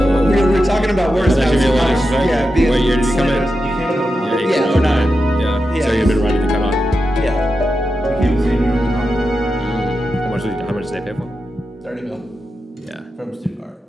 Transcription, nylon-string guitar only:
6.29 6.48 D#4 medium
6.29 6.48 F#4 medium
6.49 6.71 E4 medium
6.49 6.71 G#4 medium
6.72 6.91 F#4 medium
6.72 6.91 A4 medium
6.92 7.14 E4 medium
6.92 7.14 G#4 medium
7.16 8.19 C#4 medium
7.16 8.18 E4 medium

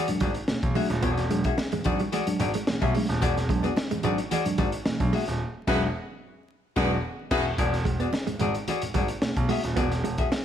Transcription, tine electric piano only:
0.08 0.22 F#3 medium
0.08 0.20 G#3 medium
0.08 0.20 D4 medium
0.21 0.27 G#3 soft
0.21 0.27 D4 soft
0.49 0.54 G#3 soft
0.49 0.54 D4 soft
0.63 0.77 E3 medium
0.75 0.91 F#3 medium
0.75 0.92 G#3 medium
0.75 0.92 D4 medium
1.03 1.19 E3 medium
1.30 1.46 F#3 medium
1.30 1.43 G#3 medium
1.30 1.43 D4 loud
1.58 1.64 G#3 soft
1.58 1.64 D4 soft
1.72 1.86 E3 medium
1.85 2.01 F#3 medium
1.85 2.01 G#3 medium
1.85 2.01 D4 medium
2.12 2.28 E3 medium
2.27 2.41 F#3 medium
2.27 2.39 G#3 medium
2.27 2.39 D4 loud
2.40 2.46 G#3 soft
2.40 2.46 D4 soft
2.67 2.83 E3 medium
2.94 3.10 F#3 medium
2.94 3.08 G#3 medium
2.94 3.08 D4 medium
3.09 3.14 G#3 soft
3.09 3.14 D4 soft
3.22 3.38 E3 medium
3.49 3.65 F#3 medium
3.49 3.63 G#3 medium
3.49 3.63 D4 loud
3.64 3.69 G#3 soft
3.64 3.69 D4 soft
3.76 3.82 G#3 soft
3.76 3.82 D4 soft
3.91 4.05 E3 medium
4.03 4.19 F#3 medium
4.03 4.19 G#3 medium
4.03 4.19 D4 loud
4.31 4.47 E3 medium
4.45 4.60 F#3 medium
4.45 4.57 G#3 medium
4.45 4.57 D4 loud
4.59 4.64 G#3 soft
4.59 4.64 D4 soft
4.86 5.01 E3 medium
5.00 5.14 F#3 medium
5.00 5.12 G#3 medium
5.00 5.12 D4 medium
5.13 5.19 G#3 soft
5.13 5.19 D4 soft
5.67 5.86 F#3 medium
5.67 5.86 G#3 loud
5.67 5.87 D4 loud
6.76 6.95 F#3 medium
6.76 6.95 G#3 loud
6.76 6.96 D4 loud

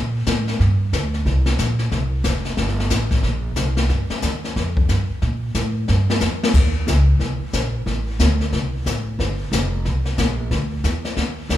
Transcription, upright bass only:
0.00 0.25 A#2 medium
0.27 0.59 A2 medium
0.60 0.92 G2 medium
0.93 1.25 D2 medium
1.26 1.58 C2 medium
1.59 1.91 A#1 medium
1.92 2.24 C2 medium
2.24 2.56 F1 medium
2.57 2.89 G1 medium
2.90 3.22 A1 medium
3.23 3.55 A#1 medium
3.56 3.88 C2 medium
3.89 4.09 G2 medium
4.10 muted upright bass stroke soft
4.23 4.55 D#2 medium
4.56 4.88 F2 medium
4.89 5.08 G2 medium
5.10 muted upright bass stroke soft
5.22 5.54 A#2 medium
5.55 5.87 A2 medium
5.89 6.21 G2 medium
6.21 6.53 F2 medium
6.54 6.86 D#2 medium
6.87 7.19 C#2 medium
7.19 7.39 C2 medium
7.40 muted upright bass stroke soft
7.53 7.85 A#1 medium
7.86 8.18 A1 medium
8.19 8.51 D2 medium
8.53 8.85 C2 medium
8.86 9.18 A1 medium
9.19 9.51 G1 medium
9.52 9.84 F1 medium
9.85 10.17 C2 medium
10.18 10.50 A#1 medium
10.51 10.83 D2 medium
10.84 11.16 E2 medium
11.17 11.49 D#2 medium
11.49 11.57 D2 medium

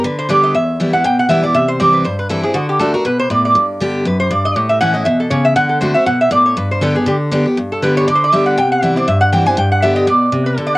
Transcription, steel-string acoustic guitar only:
0.04 0.28 D3 medium
0.29 0.53 D3 medium
0.29 0.53 G3 medium
0.29 0.53 B3 medium
0.29 0.54 G4 medium
0.54 1.02 E2 medium
0.80 0.93 E3 medium
0.80 0.93 G3 medium
0.80 0.93 B3 medium
0.80 0.92 E4 medium
0.93 1.05 B3 soft
0.93 1.04 E4 medium
1.04 1.52 B2 medium
1.29 1.43 E3 medium
1.29 1.43 G3 medium
1.29 1.43 B3 loud
1.29 1.42 E4 loud
1.43 1.55 B3 medium
1.43 1.54 E4 medium
1.54 2.03 C3 medium
1.80 2.04 E3 medium
1.80 2.04 G3 loud
1.80 2.04 C4 loud
1.80 2.05 E4 medium
2.05 2.53 G2 loud
2.29 2.43 E3 medium
2.29 2.43 G3 medium
2.29 2.44 C4 loud
2.29 2.42 E4 loud
2.43 2.56 C4 soft
2.43 2.55 E4 medium
2.54 2.78 D3 loud
2.79 2.93 D3 medium
2.79 2.94 A3 medium
2.79 2.94 D4 loud
2.79 2.93 F#4 loud
2.94 3.06 D4 soft
2.94 3.05 F#4 medium
3.05 3.29 B2 medium
3.30 3.54 A2 medium
3.55 4.04 G2 loud
3.81 4.05 D3 medium
3.81 4.05 G3 medium
3.81 4.05 B3 medium
3.81 4.05 G4 loud
4.05 4.30 F#2 loud
4.31 4.55 G2 loud
4.56 5.04 A2 medium
4.81 4.94 E3 medium
4.81 4.95 A3 loud
4.81 4.95 C#4 medium
4.81 4.93 E4 loud
4.95 5.06 C#4 medium
4.95 5.06 E4 medium
5.06 5.30 B2 loud
5.31 5.55 C#3 loud
5.56 5.80 D3 loud
5.81 5.94 D3 medium
5.81 5.95 A3 medium
5.81 5.95 C4 medium
5.81 5.94 F#4 medium
5.95 6.07 C4 soft
5.95 6.06 F#4 medium
6.06 6.30 B2 medium
6.31 6.55 A2 loud
6.57 7.05 G2 loud
6.81 6.95 D3 medium
6.81 6.95 G3 loud
6.81 6.95 B3 loud
6.81 6.93 G4 medium
6.95 7.07 B3 soft
6.95 7.06 G4 medium
7.06 7.30 D3 loud
7.31 7.45 D3 loud
7.31 7.45 G3 loud
7.31 7.45 B3 loud
7.31 7.45 G4 loud
7.46 7.57 B3 soft
7.46 7.57 G4 medium
7.57 8.05 G2 medium
7.82 8.06 D3 medium
7.82 8.06 G3 medium
7.82 8.07 B3 loud
7.82 8.07 G4 loud
8.08 8.31 D3 loud
8.33 8.56 D3 medium
8.33 8.57 G3 loud
8.33 8.57 B3 loud
8.33 8.57 G4 medium
8.58 9.05 C3 loud
8.82 8.96 E3 medium
8.82 8.96 G3 medium
8.82 8.96 C4 medium
8.82 8.95 E4 loud
8.96 9.08 C4 soft
8.96 9.07 E4 medium
9.08 9.55 G2 loud
9.32 9.46 E3 medium
9.32 9.46 G3 medium
9.32 9.46 C4 loud
9.32 9.45 E4 loud
9.46 9.58 C4 medium
9.46 9.57 E4 medium
9.57 10.05 G2 loud
9.82 10.06 D3 medium
9.82 10.07 G3 medium
9.82 10.07 B3 loud
9.82 10.07 G4 medium
10.07 10.31 B2 medium
10.32 10.56 C3 loud
10.58 10.78 D3 medium

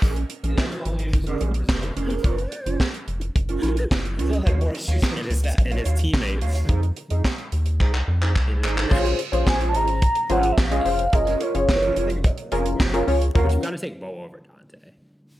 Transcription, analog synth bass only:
0.02 0.25 A#1 loud
0.44 0.55 A#1 loud
0.85 1.15 G#1 medium
1.13 1.36 F1 medium
1.41 1.63 A#1 loud
1.69 1.91 F1 medium
1.96 2.19 F1 medium
2.24 2.47 F#1 loud
2.66 2.77 F#1 loud
3.08 3.30 F1 medium
3.36 3.58 F#1 loud
3.63 3.86 A#1 medium
3.91 4.20 F#1 loud
4.19 4.41 C#2 medium
4.47 4.69 D#2 loud
4.88 4.99 D#2 loud
5.30 5.52 C#2 medium
5.58 5.80 A#1 loud
5.86 6.08 D#2 medium
6.13 6.43 A#1 medium
6.41 6.64 D#2 medium
6.69 6.91 F2 loud
7.11 7.22 F2 medium
7.52 7.82 D#2 medium
7.80 8.03 C2 medium
8.08 8.37 F2 loud
8.36 8.64 C2 loud
8.63 8.86 G#1 medium
8.91 9.14 A#1 loud
9.33 9.44 A#1 loud
9.47 9.76 A#1 medium
9.74 10.08 G#1 medium
10.30 10.52 G#1 medium
10.58 10.80 A#1 loud
10.85 11.08 F1 medium
11.13 11.36 F#1 loud
11.55 11.66 F#1 loud
11.68 11.91 F#1 loud
11.96 12.30 F1 loud
12.52 12.75 F1 loud
12.80 13.02 F#1 loud
13.08 13.30 C#2 medium
13.35 13.58 D#2 loud

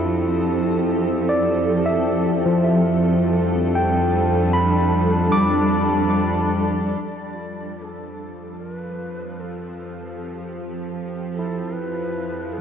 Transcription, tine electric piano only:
0.00 2.98 E4 medium
1.29 2.03 D5 medium
1.86 4.98 E5 medium
2.46 5.57 F3 medium
3.75 4.68 G5 medium
4.53 5.46 B5 medium
5.32 8.43 D6 medium
7.34 10.46 F4 soft
11.39 12.61 E4 medium

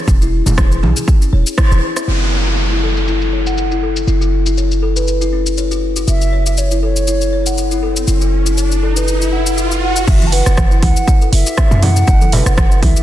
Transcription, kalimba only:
0.08 0.20 C#4 medium
0.21 0.32 E4 medium
0.47 0.53 C#4 medium
0.58 0.70 G#4 medium
0.83 0.90 G#4 medium
0.96 1.06 G#4 medium
1.21 1.27 C#4 medium
1.33 1.45 C#5 medium
1.58 1.70 E4 medium
1.72 1.78 G#4 medium
1.97 2.07 E5 medium
2.08 2.20 F#4 medium
2.33 2.40 C#5 medium
2.47 2.57 F#4 medium
2.72 2.82 E4 medium
2.83 2.90 A4 medium
3.08 3.20 E4 medium
3.33 3.40 C#5 medium
3.47 3.57 F#5 medium
3.72 3.82 E4 medium
3.83 3.90 A4 medium
4.08 4.20 E4 medium
4.21 4.31 F#4 medium
4.46 4.52 E4 medium
4.58 4.70 C#5 medium
4.82 4.90 A4 medium
4.96 5.06 B4 medium
5.21 5.27 E4 medium
5.33 5.46 C#4 medium
5.58 5.70 C#5 medium
5.71 5.77 F#4 medium
5.96 6.06 F#4 medium
6.08 6.20 F#4 medium
6.33 6.40 C#5 medium
6.46 6.57 F#4 medium
6.71 6.82 E4 medium
6.83 6.90 A4 medium
7.08 7.20 E4 medium
7.33 7.40 C#5 medium
7.46 7.57 F#5 medium
7.71 7.82 E4 medium
7.83 7.90 A4 medium
8.08 8.20 E4 medium
8.21 8.31 F#4 medium
8.46 8.52 E4 medium
8.57 8.70 C#5 medium
8.83 8.90 A4 medium
8.96 9.07 B4 medium
9.21 9.27 E4 medium
9.33 9.45 F#5 medium
9.46 9.52 F#5 medium
9.58 9.70 F#4 medium
9.71 9.81 F#4 medium
9.96 10.07 E5 medium
10.07 10.20 F#4 medium
10.32 10.46 B4 loud
10.46 10.57 F#4 medium
10.71 10.81 E4 medium
10.83 10.90 E4 medium
11.08 11.21 C#5 medium
11.21 11.32 A4 medium
11.46 11.57 F#4 medium
11.83 11.90 E4 medium
11.96 12.02 C#4 medium
12.21 12.32 A4 medium
12.33 12.45 B4 medium
12.83 12.90 E4 medium
12.96 13.02 F#4 medium

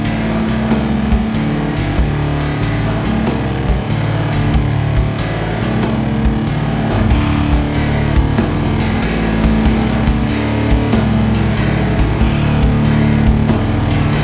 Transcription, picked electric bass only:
0.05 0.39 A1 medium
0.48 0.65 B1 medium
0.70 1.21 C2 loud
1.34 1.68 A1 loud
1.76 1.93 G1 medium
1.98 2.49 D1 loud
2.61 2.95 A1 loud
3.03 3.21 B1 medium
3.26 3.77 C2 medium
3.90 4.24 A1 loud
4.33 4.50 G1 medium
4.54 5.05 D1 medium
5.19 5.52 A1 medium
5.61 5.78 B1 medium
5.82 6.33 C2 medium
6.47 6.80 A1 loud
6.90 7.07 G1 medium
7.11 7.67 D1 loud
7.75 8.31 D1 loud
8.39 8.95 F1 loud
9.02 9.59 A1 loud
9.65 10.22 B1 loud
10.30 10.87 D2 medium
10.94 11.50 C2 medium
11.57 12.14 B1 medium
12.21 12.78 D1 loud
12.84 13.41 D1 loud
13.48 14.05 F1 loud
14.13 14.23 A1 loud

